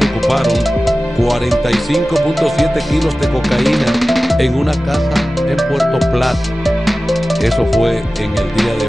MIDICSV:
0, 0, Header, 1, 7, 480
1, 0, Start_track
1, 0, Key_signature, -1, "minor"
1, 0, Tempo, 428571
1, 976, Time_signature, 4, 2, 24, 8
1, 9941, End_track
2, 0, Start_track
2, 0, Title_t, "Synth bell"
2, 0, Program_c, 0, 98
2, 6249, Note_on_c, 0, 91, 89
2, 6480, Note_off_c, 0, 91, 0
2, 6496, Note_on_c, 0, 88, 84
2, 6724, Note_off_c, 0, 88, 0
2, 9941, End_track
3, 0, Start_track
3, 0, Title_t, "Synth pluck"
3, 0, Program_c, 1, 84
3, 0, Note_on_c, 1, 74, 85
3, 227, Note_off_c, 1, 74, 0
3, 257, Note_on_c, 1, 72, 74
3, 481, Note_off_c, 1, 72, 0
3, 497, Note_on_c, 1, 74, 84
3, 721, Note_off_c, 1, 74, 0
3, 737, Note_on_c, 1, 76, 88
3, 961, Note_off_c, 1, 76, 0
3, 977, Note_on_c, 1, 76, 99
3, 1427, Note_off_c, 1, 76, 0
3, 1696, Note_on_c, 1, 74, 94
3, 2147, Note_off_c, 1, 74, 0
3, 2176, Note_on_c, 1, 72, 73
3, 2401, Note_off_c, 1, 72, 0
3, 2416, Note_on_c, 1, 74, 81
3, 2641, Note_off_c, 1, 74, 0
3, 2657, Note_on_c, 1, 76, 90
3, 2881, Note_off_c, 1, 76, 0
3, 2896, Note_on_c, 1, 76, 100
3, 3347, Note_off_c, 1, 76, 0
3, 3616, Note_on_c, 1, 74, 84
3, 4067, Note_off_c, 1, 74, 0
3, 4095, Note_on_c, 1, 72, 79
3, 4321, Note_off_c, 1, 72, 0
3, 4337, Note_on_c, 1, 74, 77
3, 4561, Note_off_c, 1, 74, 0
3, 4577, Note_on_c, 1, 76, 89
3, 4801, Note_off_c, 1, 76, 0
3, 4817, Note_on_c, 1, 76, 98
3, 5267, Note_off_c, 1, 76, 0
3, 5535, Note_on_c, 1, 74, 87
3, 5986, Note_off_c, 1, 74, 0
3, 6015, Note_on_c, 1, 72, 73
3, 6241, Note_off_c, 1, 72, 0
3, 6256, Note_on_c, 1, 74, 88
3, 6481, Note_off_c, 1, 74, 0
3, 6496, Note_on_c, 1, 76, 98
3, 6721, Note_off_c, 1, 76, 0
3, 6735, Note_on_c, 1, 76, 105
3, 7186, Note_off_c, 1, 76, 0
3, 7456, Note_on_c, 1, 74, 88
3, 7907, Note_off_c, 1, 74, 0
3, 7935, Note_on_c, 1, 72, 75
3, 8160, Note_off_c, 1, 72, 0
3, 8174, Note_on_c, 1, 74, 86
3, 8400, Note_off_c, 1, 74, 0
3, 8416, Note_on_c, 1, 76, 87
3, 8641, Note_off_c, 1, 76, 0
3, 8655, Note_on_c, 1, 76, 100
3, 9107, Note_off_c, 1, 76, 0
3, 9375, Note_on_c, 1, 74, 93
3, 9827, Note_off_c, 1, 74, 0
3, 9856, Note_on_c, 1, 72, 73
3, 9941, Note_off_c, 1, 72, 0
3, 9941, End_track
4, 0, Start_track
4, 0, Title_t, "String section"
4, 0, Program_c, 2, 48
4, 0, Note_on_c, 2, 57, 83
4, 0, Note_on_c, 2, 64, 78
4, 0, Note_on_c, 2, 67, 78
4, 0, Note_on_c, 2, 72, 91
4, 937, Note_off_c, 2, 64, 0
4, 956, Note_off_c, 2, 67, 0
4, 957, Note_off_c, 2, 57, 0
4, 977, Note_on_c, 2, 50, 87
4, 977, Note_on_c, 2, 62, 78
4, 977, Note_on_c, 2, 65, 74
4, 4778, Note_off_c, 2, 50, 0
4, 4778, Note_off_c, 2, 62, 0
4, 4778, Note_off_c, 2, 65, 0
4, 4816, Note_on_c, 2, 48, 82
4, 4816, Note_on_c, 2, 58, 75
4, 4816, Note_on_c, 2, 64, 75
4, 6717, Note_off_c, 2, 48, 0
4, 6717, Note_off_c, 2, 58, 0
4, 6717, Note_off_c, 2, 64, 0
4, 6735, Note_on_c, 2, 57, 85
4, 6735, Note_on_c, 2, 64, 78
4, 6735, Note_on_c, 2, 67, 77
4, 8611, Note_off_c, 2, 72, 0
4, 8636, Note_off_c, 2, 57, 0
4, 8636, Note_off_c, 2, 64, 0
4, 8636, Note_off_c, 2, 67, 0
4, 8655, Note_on_c, 2, 50, 84
4, 8655, Note_on_c, 2, 62, 75
4, 8655, Note_on_c, 2, 65, 75
4, 8656, Note_on_c, 2, 72, 91
4, 9941, Note_off_c, 2, 50, 0
4, 9941, Note_off_c, 2, 62, 0
4, 9941, Note_off_c, 2, 65, 0
4, 9941, Note_off_c, 2, 72, 0
4, 9941, End_track
5, 0, Start_track
5, 0, Title_t, "Harp"
5, 0, Program_c, 3, 46
5, 0, Note_on_c, 3, 57, 81
5, 0, Note_on_c, 3, 64, 90
5, 15, Note_on_c, 3, 52, 96
5, 250, Note_off_c, 3, 57, 0
5, 255, Note_on_c, 3, 57, 86
5, 481, Note_off_c, 3, 52, 0
5, 494, Note_on_c, 3, 52, 87
5, 737, Note_on_c, 3, 55, 89
5, 976, Note_on_c, 3, 50, 92
5, 1032, Note_off_c, 3, 52, 0
5, 1032, Note_off_c, 3, 55, 0
5, 1210, Note_off_c, 3, 57, 0
5, 1214, Note_on_c, 3, 57, 78
5, 1459, Note_on_c, 3, 62, 96
5, 1690, Note_off_c, 3, 62, 0
5, 1694, Note_on_c, 3, 62, 84
5, 1921, Note_off_c, 3, 50, 0
5, 1934, Note_on_c, 3, 50, 91
5, 2171, Note_off_c, 3, 57, 0
5, 2175, Note_on_c, 3, 57, 93
5, 2405, Note_off_c, 3, 50, 0
5, 2419, Note_on_c, 3, 50, 92
5, 2656, Note_on_c, 3, 53, 86
5, 2723, Note_off_c, 3, 64, 0
5, 2881, Note_off_c, 3, 50, 0
5, 2894, Note_on_c, 3, 50, 99
5, 2951, Note_off_c, 3, 53, 0
5, 3130, Note_off_c, 3, 57, 0
5, 3135, Note_on_c, 3, 57, 87
5, 3373, Note_off_c, 3, 62, 0
5, 3377, Note_on_c, 3, 62, 101
5, 3610, Note_off_c, 3, 62, 0
5, 3614, Note_on_c, 3, 62, 92
5, 3841, Note_off_c, 3, 50, 0
5, 3855, Note_on_c, 3, 50, 86
5, 4089, Note_off_c, 3, 57, 0
5, 4093, Note_on_c, 3, 57, 90
5, 4319, Note_off_c, 3, 50, 0
5, 4332, Note_on_c, 3, 50, 85
5, 4576, Note_on_c, 3, 53, 89
5, 4816, Note_on_c, 3, 52, 100
5, 4871, Note_off_c, 3, 50, 0
5, 4871, Note_off_c, 3, 53, 0
5, 5058, Note_on_c, 3, 58, 82
5, 5125, Note_off_c, 3, 57, 0
5, 5291, Note_on_c, 3, 64, 89
5, 5528, Note_off_c, 3, 64, 0
5, 5533, Note_on_c, 3, 64, 85
5, 5761, Note_off_c, 3, 52, 0
5, 5774, Note_on_c, 3, 52, 83
5, 6011, Note_off_c, 3, 58, 0
5, 6015, Note_on_c, 3, 58, 84
5, 6241, Note_off_c, 3, 52, 0
5, 6254, Note_on_c, 3, 52, 81
5, 6491, Note_on_c, 3, 55, 90
5, 6718, Note_off_c, 3, 52, 0
5, 6732, Note_on_c, 3, 52, 91
5, 6749, Note_off_c, 3, 62, 0
5, 6791, Note_off_c, 3, 55, 0
5, 6974, Note_on_c, 3, 57, 81
5, 7041, Note_off_c, 3, 58, 0
5, 7210, Note_off_c, 3, 64, 0
5, 7215, Note_on_c, 3, 64, 100
5, 7452, Note_off_c, 3, 64, 0
5, 7457, Note_on_c, 3, 64, 92
5, 7682, Note_off_c, 3, 52, 0
5, 7695, Note_on_c, 3, 52, 93
5, 7930, Note_off_c, 3, 57, 0
5, 7935, Note_on_c, 3, 57, 84
5, 8161, Note_off_c, 3, 52, 0
5, 8174, Note_on_c, 3, 52, 88
5, 8417, Note_on_c, 3, 55, 85
5, 8656, Note_on_c, 3, 50, 97
5, 8711, Note_off_c, 3, 52, 0
5, 8711, Note_off_c, 3, 55, 0
5, 8889, Note_off_c, 3, 57, 0
5, 8894, Note_on_c, 3, 57, 79
5, 9139, Note_on_c, 3, 62, 92
5, 9370, Note_off_c, 3, 62, 0
5, 9375, Note_on_c, 3, 62, 84
5, 9600, Note_off_c, 3, 50, 0
5, 9613, Note_on_c, 3, 50, 91
5, 9850, Note_off_c, 3, 57, 0
5, 9855, Note_on_c, 3, 57, 94
5, 9941, Note_off_c, 3, 50, 0
5, 9941, Note_off_c, 3, 57, 0
5, 9941, Note_off_c, 3, 62, 0
5, 9941, Note_off_c, 3, 64, 0
5, 9941, End_track
6, 0, Start_track
6, 0, Title_t, "808-style bass"
6, 0, Program_c, 4, 38
6, 0, Note_on_c, 4, 33, 105
6, 582, Note_off_c, 4, 33, 0
6, 615, Note_on_c, 4, 33, 105
6, 846, Note_off_c, 4, 33, 0
6, 856, Note_on_c, 4, 33, 102
6, 971, Note_off_c, 4, 33, 0
6, 975, Note_on_c, 4, 26, 110
6, 1216, Note_on_c, 4, 28, 99
6, 1233, Note_off_c, 4, 26, 0
6, 1330, Note_off_c, 4, 28, 0
6, 1336, Note_on_c, 4, 26, 105
6, 1576, Note_on_c, 4, 41, 100
6, 1593, Note_off_c, 4, 26, 0
6, 1690, Note_off_c, 4, 41, 0
6, 1696, Note_on_c, 4, 26, 111
6, 2296, Note_on_c, 4, 33, 100
6, 2313, Note_off_c, 4, 26, 0
6, 2866, Note_off_c, 4, 33, 0
6, 2896, Note_on_c, 4, 26, 117
6, 3241, Note_off_c, 4, 26, 0
6, 3255, Note_on_c, 4, 33, 100
6, 3495, Note_on_c, 4, 38, 102
6, 3512, Note_off_c, 4, 33, 0
6, 3609, Note_off_c, 4, 38, 0
6, 3615, Note_on_c, 4, 33, 108
6, 4771, Note_off_c, 4, 33, 0
6, 4816, Note_on_c, 4, 36, 112
6, 5055, Note_on_c, 4, 40, 99
6, 5072, Note_off_c, 4, 36, 0
6, 5169, Note_off_c, 4, 40, 0
6, 5175, Note_on_c, 4, 36, 104
6, 5521, Note_off_c, 4, 36, 0
6, 5535, Note_on_c, 4, 36, 105
6, 6691, Note_off_c, 4, 36, 0
6, 6736, Note_on_c, 4, 33, 118
6, 7081, Note_off_c, 4, 33, 0
6, 7095, Note_on_c, 4, 33, 100
6, 7441, Note_off_c, 4, 33, 0
6, 7455, Note_on_c, 4, 33, 104
6, 8262, Note_off_c, 4, 33, 0
6, 8295, Note_on_c, 4, 33, 107
6, 8526, Note_off_c, 4, 33, 0
6, 8535, Note_on_c, 4, 33, 103
6, 8651, Note_off_c, 4, 33, 0
6, 8656, Note_on_c, 4, 26, 113
6, 8896, Note_on_c, 4, 28, 98
6, 8913, Note_off_c, 4, 26, 0
6, 9010, Note_off_c, 4, 28, 0
6, 9016, Note_on_c, 4, 26, 108
6, 9256, Note_on_c, 4, 41, 101
6, 9273, Note_off_c, 4, 26, 0
6, 9370, Note_off_c, 4, 41, 0
6, 9376, Note_on_c, 4, 26, 113
6, 9941, Note_off_c, 4, 26, 0
6, 9941, End_track
7, 0, Start_track
7, 0, Title_t, "Drums"
7, 15, Note_on_c, 9, 38, 124
7, 16, Note_on_c, 9, 42, 88
7, 127, Note_off_c, 9, 38, 0
7, 128, Note_off_c, 9, 42, 0
7, 256, Note_on_c, 9, 42, 78
7, 336, Note_off_c, 9, 42, 0
7, 336, Note_on_c, 9, 42, 62
7, 416, Note_off_c, 9, 42, 0
7, 416, Note_on_c, 9, 42, 46
7, 496, Note_off_c, 9, 42, 0
7, 496, Note_on_c, 9, 42, 81
7, 556, Note_off_c, 9, 42, 0
7, 556, Note_on_c, 9, 42, 71
7, 616, Note_off_c, 9, 42, 0
7, 616, Note_on_c, 9, 42, 62
7, 676, Note_off_c, 9, 42, 0
7, 676, Note_on_c, 9, 42, 48
7, 736, Note_off_c, 9, 42, 0
7, 736, Note_on_c, 9, 42, 85
7, 848, Note_off_c, 9, 42, 0
7, 976, Note_on_c, 9, 42, 86
7, 1088, Note_off_c, 9, 42, 0
7, 1457, Note_on_c, 9, 42, 84
7, 1569, Note_off_c, 9, 42, 0
7, 1694, Note_on_c, 9, 42, 72
7, 1806, Note_off_c, 9, 42, 0
7, 1935, Note_on_c, 9, 38, 122
7, 1937, Note_on_c, 9, 42, 82
7, 2047, Note_off_c, 9, 38, 0
7, 2049, Note_off_c, 9, 42, 0
7, 2176, Note_on_c, 9, 42, 76
7, 2288, Note_off_c, 9, 42, 0
7, 2417, Note_on_c, 9, 42, 77
7, 2529, Note_off_c, 9, 42, 0
7, 2655, Note_on_c, 9, 42, 85
7, 2767, Note_off_c, 9, 42, 0
7, 2896, Note_on_c, 9, 42, 87
7, 3008, Note_off_c, 9, 42, 0
7, 3137, Note_on_c, 9, 46, 81
7, 3249, Note_off_c, 9, 46, 0
7, 3377, Note_on_c, 9, 42, 80
7, 3489, Note_off_c, 9, 42, 0
7, 3614, Note_on_c, 9, 42, 71
7, 3726, Note_off_c, 9, 42, 0
7, 3855, Note_on_c, 9, 38, 68
7, 3857, Note_on_c, 9, 42, 85
7, 3936, Note_off_c, 9, 38, 0
7, 3936, Note_on_c, 9, 38, 60
7, 3969, Note_off_c, 9, 42, 0
7, 4016, Note_off_c, 9, 38, 0
7, 4016, Note_on_c, 9, 38, 76
7, 4096, Note_off_c, 9, 38, 0
7, 4096, Note_on_c, 9, 38, 68
7, 4096, Note_on_c, 9, 42, 76
7, 4175, Note_off_c, 9, 38, 0
7, 4175, Note_on_c, 9, 38, 83
7, 4208, Note_off_c, 9, 42, 0
7, 4215, Note_on_c, 9, 42, 47
7, 4255, Note_off_c, 9, 38, 0
7, 4255, Note_on_c, 9, 38, 77
7, 4327, Note_off_c, 9, 42, 0
7, 4335, Note_off_c, 9, 38, 0
7, 4335, Note_on_c, 9, 38, 97
7, 4335, Note_on_c, 9, 42, 66
7, 4415, Note_off_c, 9, 38, 0
7, 4415, Note_off_c, 9, 42, 0
7, 4415, Note_on_c, 9, 38, 85
7, 4415, Note_on_c, 9, 42, 67
7, 4495, Note_off_c, 9, 38, 0
7, 4495, Note_off_c, 9, 42, 0
7, 4495, Note_on_c, 9, 38, 104
7, 4495, Note_on_c, 9, 42, 66
7, 4575, Note_off_c, 9, 38, 0
7, 4575, Note_off_c, 9, 42, 0
7, 4575, Note_on_c, 9, 38, 90
7, 4575, Note_on_c, 9, 42, 86
7, 4655, Note_off_c, 9, 38, 0
7, 4655, Note_on_c, 9, 38, 114
7, 4687, Note_off_c, 9, 42, 0
7, 4735, Note_off_c, 9, 38, 0
7, 4735, Note_on_c, 9, 38, 98
7, 4815, Note_on_c, 9, 42, 87
7, 4847, Note_off_c, 9, 38, 0
7, 4927, Note_off_c, 9, 42, 0
7, 5296, Note_on_c, 9, 42, 80
7, 5408, Note_off_c, 9, 42, 0
7, 5533, Note_on_c, 9, 42, 70
7, 5645, Note_off_c, 9, 42, 0
7, 5775, Note_on_c, 9, 38, 119
7, 5776, Note_on_c, 9, 42, 86
7, 5887, Note_off_c, 9, 38, 0
7, 5888, Note_off_c, 9, 42, 0
7, 6016, Note_on_c, 9, 42, 75
7, 6128, Note_off_c, 9, 42, 0
7, 6256, Note_on_c, 9, 42, 77
7, 6368, Note_off_c, 9, 42, 0
7, 6494, Note_on_c, 9, 42, 84
7, 6606, Note_off_c, 9, 42, 0
7, 6735, Note_on_c, 9, 42, 83
7, 6847, Note_off_c, 9, 42, 0
7, 6977, Note_on_c, 9, 46, 81
7, 7089, Note_off_c, 9, 46, 0
7, 7216, Note_on_c, 9, 42, 86
7, 7328, Note_off_c, 9, 42, 0
7, 7453, Note_on_c, 9, 42, 70
7, 7565, Note_off_c, 9, 42, 0
7, 7695, Note_on_c, 9, 38, 121
7, 7696, Note_on_c, 9, 42, 86
7, 7807, Note_off_c, 9, 38, 0
7, 7808, Note_off_c, 9, 42, 0
7, 7935, Note_on_c, 9, 42, 77
7, 8015, Note_off_c, 9, 42, 0
7, 8015, Note_on_c, 9, 42, 63
7, 8095, Note_off_c, 9, 42, 0
7, 8095, Note_on_c, 9, 42, 46
7, 8175, Note_off_c, 9, 42, 0
7, 8175, Note_on_c, 9, 42, 81
7, 8235, Note_off_c, 9, 42, 0
7, 8235, Note_on_c, 9, 42, 69
7, 8295, Note_off_c, 9, 42, 0
7, 8295, Note_on_c, 9, 42, 59
7, 8355, Note_off_c, 9, 42, 0
7, 8355, Note_on_c, 9, 42, 47
7, 8415, Note_off_c, 9, 42, 0
7, 8415, Note_on_c, 9, 42, 83
7, 8527, Note_off_c, 9, 42, 0
7, 8655, Note_on_c, 9, 42, 86
7, 8767, Note_off_c, 9, 42, 0
7, 9136, Note_on_c, 9, 42, 84
7, 9248, Note_off_c, 9, 42, 0
7, 9373, Note_on_c, 9, 42, 69
7, 9485, Note_off_c, 9, 42, 0
7, 9615, Note_on_c, 9, 38, 120
7, 9616, Note_on_c, 9, 42, 88
7, 9727, Note_off_c, 9, 38, 0
7, 9728, Note_off_c, 9, 42, 0
7, 9856, Note_on_c, 9, 42, 76
7, 9941, Note_off_c, 9, 42, 0
7, 9941, End_track
0, 0, End_of_file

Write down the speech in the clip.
ocuparon 45.7 kilos de cocaína en una casa en Puerto Plata. Eso fue en el día de